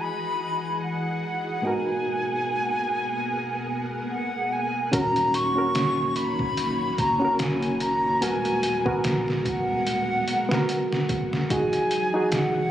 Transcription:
Already playing: E3 B3 D#4 F#4 G#4 D#5 F#5
0.01 B5
0.83 F#5
1.62 G#2 B3 D#4 F#4 A#4 G#5
1.67 A#4
4.12 F#5
4.53 G#5
4.92 D#1 A#3 C#4 D#4 F#4 A#4 C#5 A#5, kick, closed hi-hat
5.16 closed hi-hat
5.34 C#6, closed hi-hat
5.56 C#4 F#4 A#4
5.75 snare, closed hi-hat
6.16 E1 B5, closed hi-hat
6.39 kick
6.57 closed hi-hat
6.98 F#1 A#5, kick, closed hi-hat
7.19 C#4 F#4
7.25 A#4
7.39 G#5, snare, closed hi-hat
7.62 closed hi-hat
7.80 A#5, closed hi-hat
8.21 D#1 G#3 B3 F#4 A#4 G#5, closed hi-hat
8.45 closed hi-hat
8.63 closed hi-hat
8.86 B3 F#4 A#4, kick
9.04 A#1, snare, closed hi-hat
9.28 snare
9.45 D#1 F#5, kick, closed hi-hat
9.87 closed hi-hat
10.28 closed hi-hat
10.49 B3 F#4, snare
10.54 A#4
10.69 closed hi-hat
10.93 snare
11.09 kick, closed hi-hat
11.33 snare
11.49 E3 F#3 D#4 F#4 G#4 G#5, kick, closed hi-hat
11.73 closed hi-hat
11.91 closed hi-hat
12.14 D#4 F#4 G#4
12.31 E1 F#5, snare, closed hi-hat

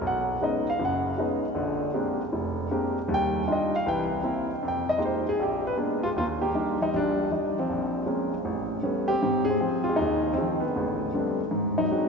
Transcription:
0.01 B1
0.07 F#5
0.41 G#3 B3 C#4 D#4 D#5
0.70 F5
0.79 F#1 F#2
0.85 F#5
1.18 G#3 B3 C#4 D#4
1.55 A#1 D3
1.94 G#3 A#3 C4 D4 G4
2.33 F1
2.71 G#3 A#3 C4 D4 G4
3.08 D#2 G3
3.14 G5
3.47 G3 D4 D#4 F4
3.52 D#5
3.76 F5
3.86 C2 E3 G5
4.23 A#3 C4 E4
4.63 F2
4.68 G5
4.89 D#5
4.98 G#3 A#3 D#4 F4 G4
5.05 C5
5.29 G#4
5.40 A#1 G4
5.67 B4
5.77 G#3 A#3 B3 D4
6.03 G#3 F4
6.16 D#2 A#3 F4
6.41 A#3 G4
6.55 G3 D4 D#4
6.82 G3 D#4
6.94 A#1 G3 D4
7.31 G3 D4 D#4
7.59 F3 C4
7.70 A#1
8.06 G#3 A#3 C4 C#4
8.45 A1
8.83 G3 A3 B3 C#4
9.08 C4 G4
9.22 G#2 C4
9.45 G#4
9.49 C4
9.60 F3 G#3 C4
9.84 F4
9.89 G#3
9.96 D#2 D#4
10.02 G#3
10.34 G#3 C4
10.38 D#3 F3 C4
10.60 B3
10.65 D3
10.76 A1
11.14 G3 A3 B3 C4 D4
11.51 G#2
11.78 F#3 D#4
11.91 G#3 C4 D4 F#4

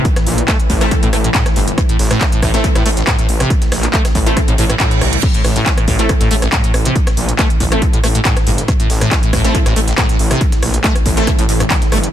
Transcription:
Already playing: A2 E3
0.05 A2, kick, closed hi-hat
0.16 cross-stick, snare, closed hi-hat
0.27 A#1, closed hi-hat, open hi-hat
0.38 closed hi-hat
0.48 A3, kick, cross-stick, snare, clap, closed hi-hat
0.60 closed hi-hat
0.70 A1 A2, kick, closed hi-hat, open hi-hat
0.81 A3 C4 E4 A4, cross-stick, closed hi-hat
0.91 A2, kick, closed hi-hat
1.03 A1 A2, closed hi-hat
1.13 A1 A3, cross-stick, closed hi-hat, open hi-hat
1.24 A2, closed hi-hat
1.34 A2, kick, snare, clap, closed hi-hat
1.46 cross-stick, snare, closed hi-hat
1.56 G1 A2, closed hi-hat, open hi-hat
1.68 closed hi-hat
1.78 A2, kick, cross-stick, closed hi-hat
1.89 A2, closed hi-hat
1.99 A1, snare, open hi-hat
2.11 A2, cross-stick, closed hi-hat
2.21 kick, snare, clap, closed hi-hat
2.32 A2, closed hi-hat
2.42 A1 A2, kick, cross-stick, closed hi-hat, open hi-hat
2.54 A3 C4 E4 A4, snare, closed hi-hat
2.64 A2, kick, closed hi-hat
2.75 A1 A2, cross-stick, snare, closed hi-hat
2.86 A1 A3, closed hi-hat, open hi-hat
2.97 A1, snare, closed hi-hat
3.07 A2, kick, cross-stick, snare, clap, closed hi-hat
3.19 A2, closed hi-hat
3.29 A1, closed hi-hat, open hi-hat
3.40 C3, cross-stick, closed hi-hat
3.50 A2, kick, closed hi-hat
3.62 snare, closed hi-hat
3.72 A#1, cross-stick, snare, closed hi-hat, open hi-hat
3.83 clap, closed hi-hat
3.93 A3, kick, clap, closed hi-hat
4.05 cross-stick, snare, closed hi-hat
4.15 A1 A2, kick, open hi-hat
4.26 A3 C4 E4 A4, closed hi-hat
4.37 A2, kick, cross-stick, closed hi-hat, reverse cymbal
4.48 A1 A2, closed hi-hat
4.58 A1 A2, closed hi-hat, open hi-hat
4.70 A2, cross-stick, closed hi-hat
4.80 A2, kick, snare, clap, closed hi-hat
4.91 snare, closed hi-hat
5.01 C2 A3, cross-stick, closed hi-hat, open hi-hat
5.13 closed hi-hat
5.23 A2 E3, kick, closed hi-hat, crash
5.34 A2, closed hi-hat
5.44 A1, cross-stick, snare, open hi-hat
5.56 A2, closed hi-hat
5.66 kick, snare, clap, closed hi-hat
5.78 A2, cross-stick, closed hi-hat
5.88 A1 A2, kick, closed hi-hat, open hi-hat
5.99 A3 C4 E4 A4, snare, closed hi-hat
6.09 A2, kick, cross-stick, closed hi-hat
6.21 A1 A2, snare, closed hi-hat
6.31 A1 A3, closed hi-hat, open hi-hat
6.42 A1, cross-stick, snare, closed hi-hat
6.52 A2, kick, snare, clap, closed hi-hat
6.64 A2, closed hi-hat
6.74 A1, cross-stick, closed hi-hat, open hi-hat
6.85 C3, closed hi-hat
6.96 A2, kick, closed hi-hat
7.07 cross-stick, snare, closed hi-hat
7.17 A#1, closed hi-hat, open hi-hat
7.29 closed hi-hat
7.39 A3, kick, cross-stick, snare, clap, closed hi-hat
7.50 closed hi-hat
7.60 A1 A2, kick, closed hi-hat, open hi-hat
7.72 A3 C4 E4 A4, cross-stick, closed hi-hat
7.82 A2, kick, closed hi-hat
7.93 A1 A2, closed hi-hat
8.04 A1 A3, cross-stick, closed hi-hat, open hi-hat
8.15 A2, closed hi-hat
8.25 A2, kick, snare, clap, closed hi-hat
8.36 cross-stick, snare, closed hi-hat
8.47 G1 A2, closed hi-hat, open hi-hat
8.58 closed hi-hat
8.68 A2, kick, cross-stick, closed hi-hat
8.80 A2, closed hi-hat
8.90 A1, snare, open hi-hat
9.01 A2, cross-stick, closed hi-hat
9.11 kick, snare, clap, closed hi-hat
9.23 A2, closed hi-hat
9.33 A1 A2, kick, cross-stick, closed hi-hat, open hi-hat
9.44 A3 C4 E4 A4, snare, closed hi-hat
9.55 A2, kick, closed hi-hat
9.66 A1 A2, cross-stick, snare, closed hi-hat
9.76 A1 A3, closed hi-hat, open hi-hat
9.88 A1, snare, closed hi-hat
9.98 A2, kick, cross-stick, snare, clap, closed hi-hat
10.09 A2, closed hi-hat
10.19 A1, closed hi-hat, open hi-hat
10.31 C3, cross-stick, closed hi-hat
10.41 A2, kick, closed hi-hat
10.52 snare, closed hi-hat
10.62 A#1, cross-stick, closed hi-hat, open hi-hat
10.74 closed hi-hat
10.84 A3, kick, snare, clap, closed hi-hat
10.96 cross-stick, closed hi-hat
11.06 A1 A2, kick, closed hi-hat, open hi-hat
11.17 A3 C4 E4 A4, closed hi-hat
11.27 A2, kick, cross-stick, closed hi-hat
11.39 A1 A2, closed hi-hat
11.49 A1 A2, closed hi-hat, open hi-hat
11.60 G2, cross-stick, closed hi-hat
11.70 E3, kick, snare, clap, closed hi-hat
11.82 snare, closed hi-hat
11.92 G1 A3, cross-stick, closed hi-hat, open hi-hat
12.03 closed hi-hat

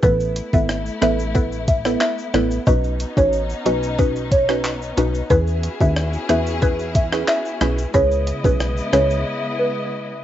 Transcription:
0.03 A1 A3 B3 E4 A4 B4, kick, shaker
0.21 shaker
0.36 closed hi-hat, shaker
0.53 G#1 B3 E4 A4 B4 E5, kick, shaker
0.69 cross-stick, shaker
0.86 shaker
1.02 A1 B3 E4 A4 B4 E5, cross-stick, closed hi-hat, shaker
1.20 shaker
1.35 B3 E4 A4 B4, kick, shaker
1.52 shaker
1.68 E5, kick, closed hi-hat, shaker
1.85 B3 E4 A4 B4, cross-stick, shaker
2.01 E5, cross-stick, clap, shaker
2.19 shaker
2.34 A1 B3 E4 A4 B4, cross-stick, closed hi-hat, shaker
2.51 shaker
2.67 B1 C#4 D#4 F#4 B4 D#5, kick, shaker
2.84 shaker
3.00 closed hi-hat, shaker
3.17 A1 C#4 D#4 F#4 B4 C#5, kick, shaker
3.33 shaker
3.50 shaker
3.65 B1 C#4 D#4 F#4 B4 D#5, closed hi-hat, shaker
3.83 shaker
3.98 C#4 D#4 F#4 B4, kick, shaker
4.16 shaker
4.32 C#5, kick, closed hi-hat, shaker
4.49 C#4 D#4 F#4 B4, cross-stick, shaker
4.64 clap, shaker
4.82 shaker
4.97 B1 C#4 D#4 F#4 B4, closed hi-hat, high timbale, shaker
5.15 shaker
5.30 E2 C#4 E4 F#4 G#4 B4, kick, shaker
5.48 shaker
5.63 closed hi-hat, shaker
5.81 D#2 C#4 E4 G#4 B4 E5, kick, shaker
5.96 cross-stick, shaker
6.14 shaker
6.29 E2 C#4 E4 G#4 B4 E5, cross-stick, closed hi-hat, shaker
6.47 shaker
6.62 C#4 E4 G#4 B4, kick, shaker
6.80 shaker
6.95 E5, kick, closed hi-hat, shaker
7.12 C#4 E4 G#4 B4, cross-stick, shaker
7.28 E5, cross-stick, clap, shaker
7.46 shaker
7.61 B1 C#4 E4 G#4 B4, cross-stick, closed hi-hat, shaker
7.78 shaker
7.94 C#2 C#3 G#3 B3 C#4 E4 G#4 B4 C#5 D#5, kick, shaker
8.12 shaker
8.27 closed hi-hat, shaker
8.44 B1 C#4 E4 G#4 B4, kick, shaker
8.60 cross-stick, shaker
8.78 shaker
8.93 C#2 C#4 E4 G#4 B4 C#5, cross-stick, closed hi-hat, shaker
9.10 shaker
9.59 B4

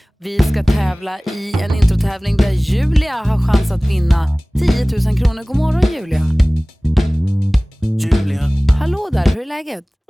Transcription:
0.39 D2, kick, snare
0.68 D2, kick, snare, crash
1.27 snare
1.54 mid tom
1.70 floor tom
1.82 A1, kick, closed hi-hat
1.99 closed hi-hat
2.10 closed hi-hat
2.26 A1, closed hi-hat
2.39 B1, kick, snare
2.55 closed hi-hat
2.68 C2, closed hi-hat
2.83 closed hi-hat
2.96 kick, closed hi-hat
3.13 closed hi-hat
3.25 B1, closed hi-hat
3.42 closed hi-hat
3.54 A1, kick, snare
3.70 closed hi-hat
3.82 C#2, snare, open hi-hat
3.98 closed hi-hat
4.11 D2, kick, closed hi-hat
4.27 closed hi-hat
4.39 closed hi-hat
4.55 D2, closed hi-hat
4.68 C2, kick, snare
4.84 closed hi-hat
4.97 B1, closed hi-hat
5.12 closed hi-hat
5.25 kick, closed hi-hat
5.42 closed hi-hat
5.54 B1, closed hi-hat
5.71 closed hi-hat
5.82 kick, snare
5.99 closed hi-hat
6.12 D#2, snare, open hi-hat
6.28 closed hi-hat
6.39 kick, closed hi-hat
6.56 closed hi-hat
6.69 closed hi-hat
6.85 D#2, closed hi-hat
6.97 D#2, kick, snare
7.14 closed hi-hat
7.25 G2, closed hi-hat
7.42 closed hi-hat
7.54 kick, closed hi-hat
7.72 closed hi-hat
7.82 A2, closed hi-hat
8.00 closed hi-hat
8.12 G2, kick, snare
8.28 closed hi-hat
8.40 C#2, open hi-hat
8.57 closed hi-hat
8.69 D2, kick, closed hi-hat
8.86 closed hi-hat
8.97 closed hi-hat
9.13 D2, closed hi-hat
9.26 E2, kick, snare

